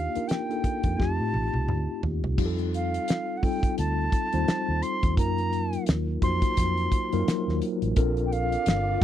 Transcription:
Already playing: tine electric piano A#3 D4 D#4 F4 G4, flute F5
0.15 tine electric piano A#3 D4 D#4 F4 A#4, muted fingered electric bass stroke, closed hi-hat
0.28 flute G5, snare, closed hi-hat
0.49 tine electric piano A#3 D4 D#4 F4 A4, closed hi-hat
0.64 muted fingered electric bass stroke, kick, closed hi-hat
0.83 fingered electric bass F2, kick, closed hi-hat
0.97 fingered electric bass F2, tine electric piano A3 C4 D#4 F4 G4, flute A5, kick, snare
1.20 fingered electric bass A2
1.34 fingered electric bass A1, high tom
1.54 fingered electric bass C2, high tom
1.68 fingered electric bass D2, mid tom
2.03 fingered electric bass D#2, floor tom
2.23 fingered electric bass C2, floor tom
2.38 fingered electric bass F2, tine electric piano G3 C4 D#4 F4 G4, kick, crash
2.46 tine electric piano A4
2.58 closed hi-hat
2.74 flute F5, closed hi-hat
2.94 closed hi-hat
3.08 snare, closed hi-hat
3.37 flute F#5
3.42 tine electric piano G3 C4 D#4 F4 A4, flute G5, kick, open hi-hat
3.63 kick, closed hi-hat
3.78 fingered electric bass D2, flute A5, closed hi-hat
4.12 kick, closed hi-hat
4.33 fingered electric bass D#2, tine electric piano G3 C4 D#4 F4 C5, closed hi-hat
4.48 muted fingered electric bass stroke, snare, closed hi-hat
4.68 fingered electric bass D#2
4.82 flute C6, closed hi-hat
5.03 fingered electric bass D#2, kick, closed hi-hat
5.17 fingered electric bass F#2, tine electric piano F#3 A#3 D#4 F4 A#4, flute A#5, kick, closed hi-hat
5.38 closed hi-hat
5.53 closed hi-hat
5.73 closed hi-hat
5.86 fingered electric bass D#2, snare, closed hi-hat
6.22 fingered electric bass F2, tine electric piano A#3 D#4 F4 F#4 C5, flute C6, kick, closed hi-hat
6.42 kick, closed hi-hat
6.57 fingered electric bass F2, kick, closed hi-hat
6.78 closed hi-hat
6.92 kick, closed hi-hat
7.13 fingered electric bass F#2, tine electric piano F#3 A#3 D#4 F4 A#4, closed hi-hat
7.27 muted fingered electric bass stroke, snare, closed hi-hat
7.48 fingered electric bass D#2, snare
7.62 closed hi-hat
7.82 fingered electric bass A1, closed hi-hat
7.96 fingered electric bass A#1, tine electric piano C4 D4 F4 A4 A#4, string machine F4 D5 F5, kick, closed hi-hat
8.17 closed hi-hat
8.26 flute G5
8.32 flute F5, closed hi-hat
8.52 closed hi-hat
8.66 fingered electric bass G1, snare, closed hi-hat

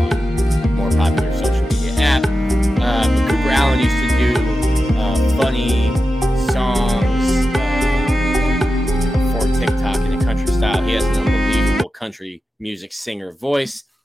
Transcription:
Already playing: ambient pad D#3 D#4 G4 F5, grand piano A#3 F4 G4
0.11 grand piano A#3, kick, cross-stick, shaker
0.37 analog synth bass A#1, grand piano G4, shaker
0.51 shaker
0.64 grand piano A#3, kick, swell
0.91 analog synth bass D#2, grand piano D#4, shaker
1.05 shaker
1.17 grand piano D#5, kick, cross-stick, shaker
1.44 analog synth bass A#1, grand piano G4, shaker
1.70 ambient pad C3, grand piano A#3, kick, crash, shaker
1.92 ambient pad C4
1.97 analog synth bass C2, grand piano D#4, shaker
2.06 ambient pad C5
2.22 cello G3, grand piano D#4, kick, cross-stick, shaker
2.50 analog synth bass A#1, grand piano G4, shaker
2.63 shaker
2.76 grand piano A#3, cello C4, kick
3.03 analog synth bass C2, grand piano D#4, shaker
3.17 ambient pad A#4, shaker
3.28 grand piano A#3, cello D4, kick, cross-stick, shaker
3.56 analog synth bass C2, grand piano G4, shaker
3.81 grand piano A#3, cello D#4, kick, shaker
4.09 analog synth bass C2, grand piano D#4, shaker
4.35 grand piano D#4, kick, cross-stick, shaker
4.62 analog synth bass A#1, grand piano G4, shaker
4.76 shaker
4.89 grand piano A#3, kick
5.15 analog synth bass C2, grand piano D#4, shaker
5.29 shaker
5.42 grand piano A#3, kick, cross-stick, shaker
5.69 analog synth bass C2, grand piano G4, shaker
5.95 ambient pad F3, grand piano C4, kick, shaker
6.22 analog synth bass F1, grand piano G4, shaker
6.48 cello G3, grand piano G4, kick, cross-stick, shaker
6.75 analog synth bass D#1, grand piano G#4, shaker
6.89 shaker
7.02 grand piano C4, cello C4, kick
7.28 analog synth bass F1, grand piano G4, shaker
7.42 shaker
7.55 grand piano C4, cello D4, kick, cross-stick, shaker
7.81 analog synth bass F1, grand piano G#4, shaker
7.86 ambient pad G5
8.08 grand piano C4, cello D#4, kick, shaker
8.34 analog synth bass F1, grand piano G4, shaker
8.61 grand piano G4, kick, cross-stick, shaker
8.88 analog synth bass D#1, grand piano G#4, shaker
9.01 shaker
9.14 grand piano C4, kick
9.40 analog synth bass F1, grand piano G4, shaker
9.54 shaker
9.67 grand piano C4, kick, cross-stick, shaker
9.94 analog synth bass D#1, grand piano G#4, shaker
10.20 ambient pad G#3, grand piano C4, kick, shaker
10.47 analog synth bass G#1, grand piano F4, shaker
10.73 cello C4, grand piano F4, kick, cross-stick, shaker
10.82 ambient pad C5 F5
10.86 ambient pad D#4
11.00 analog synth bass F1, grand piano G#4, shaker
11.14 shaker
11.26 grand piano C4, cello D#4, kick
11.53 analog synth bass G#1, grand piano F4, shaker
11.67 shaker
11.79 grand piano C4, cello F4, kick, cross-stick, shaker

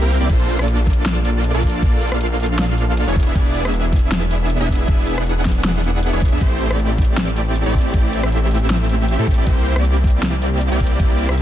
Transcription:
0.02 detuned saw bass C2, supersaw synth A#3 C4 E4 G4 A#4
0.10 closed hi-hat, open hi-hat
0.17 detuned saw bass C2, supersaw synth A#3 C4 E4 G4 D5, closed hi-hat
0.29 detuned saw bass A#1, supersaw synth A#3 D4 F4 A4 C5, kick, closed hi-hat, crash
0.49 closed hi-hat
0.59 detuned saw bass A#1, supersaw synth A#3 D4 F4 A4 D5, cross-stick
0.68 closed hi-hat
0.87 kick, closed hi-hat
0.90 closed hi-hat
0.93 closed hi-hat
1.06 snare, closed hi-hat
1.25 closed hi-hat
1.44 closed hi-hat
1.54 detuned saw bass A#1, supersaw synth A#3 D4 F4 A4 D5
1.63 kick, closed hi-hat
1.67 closed hi-hat
1.70 closed hi-hat
1.82 kick, closed hi-hat
2.02 closed hi-hat
2.12 detuned saw bass A#1, supersaw synth A#3 D4 F4 A4 F5, cross-stick
2.21 closed hi-hat
2.40 closed hi-hat
2.43 closed hi-hat
2.46 closed hi-hat
2.59 snare, closed hi-hat
2.78 closed hi-hat
2.97 closed hi-hat
3.07 detuned saw bass E1, supersaw synth B3 D4 E4 G#4 C#5
3.16 kick, closed hi-hat
3.20 closed hi-hat
3.23 detuned saw bass E1, supersaw synth B3 D4 E4 G#4 E5, closed hi-hat
3.35 detuned saw bass E1, supersaw synth B3 D4 E4 G#4 D5, kick, closed hi-hat
3.55 closed hi-hat
3.65 detuned saw bass E1, supersaw synth B3 D4 E4 G#4 E5, cross-stick
3.74 closed hi-hat
3.93 kick, closed hi-hat
3.96 closed hi-hat
3.99 closed hi-hat
4.12 snare, closed hi-hat
4.31 closed hi-hat
4.50 closed hi-hat
4.60 detuned saw bass E1, supersaw synth B3 D4 E4 G#4 E5
4.69 kick, closed hi-hat
4.72 closed hi-hat
4.75 closed hi-hat
4.88 kick, closed hi-hat
5.07 closed hi-hat
5.18 detuned saw bass E1, supersaw synth B3 D4 E4 G#4 F#5, cross-stick
5.26 closed hi-hat
5.45 kick, snare, closed hi-hat
5.49 closed hi-hat
5.52 closed hi-hat
5.65 snare, closed hi-hat
5.84 closed hi-hat
6.03 closed hi-hat
6.13 detuned saw bass E1, supersaw synth B3 D4 E4 G#4 C#5
6.22 kick, closed hi-hat
6.25 closed hi-hat
6.28 closed hi-hat
6.32 detuned saw bass E2, supersaw synth B3 D4 E4 G#4 E5
6.41 detuned saw bass A1, supersaw synth A3 C4 E4 G4 C5, kick, closed hi-hat
6.60 closed hi-hat
6.70 detuned saw bass A1, supersaw synth A3 C4 E4 G4 D5, cross-stick
6.79 closed hi-hat
6.98 kick, closed hi-hat
7.02 closed hi-hat
7.05 closed hi-hat
7.17 snare, closed hi-hat
7.37 closed hi-hat
7.56 closed hi-hat
7.66 detuned saw bass A1, supersaw synth A3 C4 E4 G4 D5
7.75 kick, closed hi-hat
7.78 closed hi-hat
7.81 closed hi-hat
7.94 kick, closed hi-hat
8.13 closed hi-hat
8.23 detuned saw bass A1, supersaw synth A3 C4 E4 G4 E5, cross-stick
8.32 closed hi-hat
8.51 closed hi-hat
8.55 closed hi-hat
8.57 closed hi-hat
8.70 snare, closed hi-hat
8.89 closed hi-hat
9.08 closed hi-hat
9.19 detuned saw bass A2, supersaw synth A3 C4 E4 G4 A4
9.28 kick, closed hi-hat
9.31 closed hi-hat
9.34 supersaw synth A3 C4 E4 G4 D5, closed hi-hat
9.38 detuned saw bass A1
9.47 detuned saw bass C2, supersaw synth A#3 C4 E4 G4 C5, kick, closed hi-hat
9.66 closed hi-hat
9.76 detuned saw bass C2, supersaw synth A#3 C4 E4 G4 D5, cross-stick
9.85 closed hi-hat
10.04 kick, closed hi-hat
10.07 closed hi-hat
10.10 closed hi-hat
10.23 snare, closed hi-hat
10.42 closed hi-hat
10.61 closed hi-hat
10.72 detuned saw bass C2, supersaw synth A#3 C4 E4 G4 D5
10.80 kick, closed hi-hat
10.84 closed hi-hat
10.87 closed hi-hat
11.00 kick, closed hi-hat
11.19 closed hi-hat
11.29 detuned saw bass C2, supersaw synth A#3 C4 E4 G4 E5, cross-stick
11.38 closed hi-hat

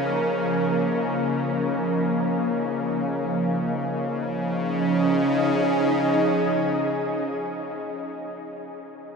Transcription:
Already playing: synth drone C#3 C#4, ambient pad F3 A#3 D#4 A#4 D#5
3.86 synth drone C#3 C#4
3.90 ambient pad F3
4.04 ambient pad C#4
4.17 ambient pad D#4
4.30 ambient pad G#4
4.41 ambient pad D#5

